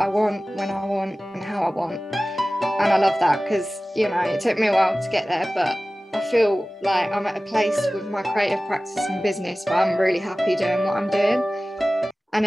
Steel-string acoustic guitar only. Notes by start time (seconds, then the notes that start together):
Already playing: G3 D4 G4
0.00 E3
0.47 B3
0.58 D4
0.69 E2
1.19 G3
1.40 E3
1.89 D4
2.10 B2
2.61 G4
2.81 E3
3.31 D4
3.53 E2
4.01 G3
4.22 E3
4.71 D4
4.93 B2
5.64 E3
6.13 D4
6.35 E2
6.85 G3
7.06 E3
7.55 D4
7.77 B2
8.25 G4
8.47 E3
8.96 D4
9.17 E2
9.67 G3
9.89 E3
10.38 D4
10.60 B2
11.08 G4
11.30 E3
11.80 D4
12.02 E2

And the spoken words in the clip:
I want when I want and how I want. And I love that because you know it took me a while to get there, but I feel like I'm at a place with my creative practice and business where I'm really happy doing what I'm doing. And